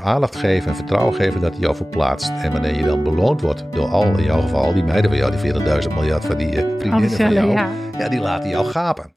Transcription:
0.34 D3
0.68 A3
1.00 F#4
1.30 A3
1.62 D4
1.92 A3
2.22 D3
2.51 B3
2.83 F#4
3.12 B3
3.43 D4
3.73 B3
4.01 G2
4.33 B3
4.63 B3 E4
4.93 G#2
5.26 D4
5.59 D4 E4
5.90 A2
6.24 D4
6.57 D4 F#4
6.91 A2
7.26 C#4
7.59 C#4 E4
7.93 D3
8.24 D4
8.53 F#4

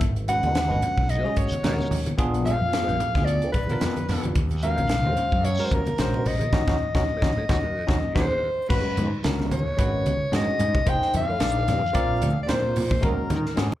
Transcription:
0.01 G#1, kick, closed hi-hat
0.16 closed hi-hat
0.28 G#3 C#4 F#4 B4 F#5, closed hi-hat, low conga
0.43 D#2, closed hi-hat, high conga
0.55 snare, closed hi-hat
0.70 G#1 G#3 C#4 F#4 B4
0.82 closed hi-hat, low conga
0.97 B1, kick
1.09 D#5, closed hi-hat
1.24 G#3 C#4 F#4 G#4
1.36 G#1 C#5, kick, closed hi-hat
1.52 muted fretless electric bass stroke, closed hi-hat, high conga
1.64 D#2 G#3 C#4 F#4 A#4, snare, closed hi-hat, low conga
1.78 high conga
1.91 D#2, open hi-hat, low conga
2.06 muted fretless electric bass stroke, closed hi-hat, high conga
2.18 A#1 B3 D4 F4 G#4, kick, closed hi-hat
2.34 closed hi-hat
2.45 F5, closed hi-hat, low conga
2.61 F2
2.73 B3 D4 F4 G#4, snare, closed hi-hat
2.89 A#1, closed hi-hat
3.00 closed hi-hat, low conga
3.15 D2 B3 D4 F4 G#4, kick, snare, closed hi-hat
3.25 D5, closed hi-hat
3.42 closed hi-hat
3.52 A#1 B4, kick, closed hi-hat
3.69 B3 D4 F4 A#4, closed hi-hat, high conga
3.81 F2, snare, closed hi-hat, low conga
3.96 closed hi-hat, high conga
4.09 F2 B3 D4 F4 B4, snare, open hi-hat, low conga
4.23 muted fretless electric bass stroke, closed hi-hat, high conga
4.35 D#2, kick, closed hi-hat
4.51 closed hi-hat
4.63 G#3 C#4 F#4 A#4 F5, closed hi-hat, low conga
4.78 A#1, closed hi-hat, high conga
4.89 snare, closed hi-hat
5.05 D#2 G#3 C#4 F#4 C5
5.17 closed hi-hat, low conga
5.32 F#2, kick
5.45 C#5, closed hi-hat
5.59 G#3 C#4 F#4 A#4
5.65 C5
5.71 D#2 A#4, kick, closed hi-hat
5.86 closed hi-hat, high conga
5.98 A#1 G#3 C#4 F#4 C5, snare, closed hi-hat, low conga
6.14 high conga
6.26 A#1 D#5, open hi-hat, low conga
6.41 muted fretless electric bass stroke, closed hi-hat, high conga
6.53 D#2 C#4 D#4 F#4, kick, snare, low conga
6.68 D#2 C#4 D#4 F#4, kick, snare, low conga
6.95 D#2 C#4 D#4 F#4, kick, snare, low conga
7.22 D#2 C#4 D#4 F#4, kick, snare, low conga
7.49 D#2 C#4 D#4 F#4, kick, snare, low conga
7.87 D#2 C#4 D#4 F#4, kick, snare, low conga
8.15 D#2 C#4 D#4 F#4 C5, kick, snare, low conga
8.69 G#1 G#3 C#4 F#4 B4, kick, crash
8.85 muted fretless electric bass stroke
8.97 G#2, closed hi-hat, high conga, low conga
9.23 C#2 G#3 C#4 F#4 A#4, snare, closed hi-hat
9.39 snare, high conga
9.51 D#2 C#5, closed hi-hat, high conga, low conga
9.77 G#1 G#3 C#4 F#4 B4, kick, closed hi-hat
10.05 C#2, closed hi-hat, high conga
10.21 muted fretless electric bass stroke
10.32 G#2 G#3 C#4 F#4 G#4 D#5, snare, closed hi-hat, low conga
10.47 muted fretless electric bass stroke
10.59 G#2, closed hi-hat, low conga
10.75 kick, high conga
10.86 F1 A#3 D#4 G#4 C5 G5, kick, closed hi-hat
11.02 muted fretless electric bass stroke, snare
11.14 F2 F5, closed hi-hat, high conga, low conga
11.40 A#1 A#3 D#4 G#4 D5, snare, closed hi-hat
11.68 F2, snare, closed hi-hat, high conga, low conga
11.93 A#1 C4 F4 A#4 D5, kick, closed hi-hat
12.22 D2, closed hi-hat, high conga
12.38 muted fretless electric bass stroke
12.43 D5
12.47 A#2 C4 F4 A#4 C5, snare, closed hi-hat, low conga
12.64 muted fretless electric bass stroke
12.76 A#2, open hi-hat, low conga
12.91 kick, high conga
13.01 D#2 G#3 C#4 F#4 A#4, kick, closed hi-hat
13.19 muted fretless electric bass stroke
13.30 D#3, closed hi-hat, high conga, low conga
13.46 snare
13.56 G#2 G#3 C#4 F#4 G#4, snare, closed hi-hat

